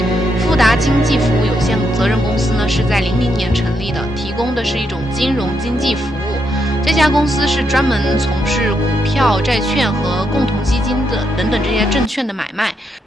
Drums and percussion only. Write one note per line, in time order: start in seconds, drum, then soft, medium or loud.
0.49 taiko medium
1.62 taiko medium
2.75 taiko mid medium
3.13 taiko mid medium
3.51 taiko low medium
3.88 taiko soft
8.41 taiko medium
10.68 taiko medium
11.81 taiko high medium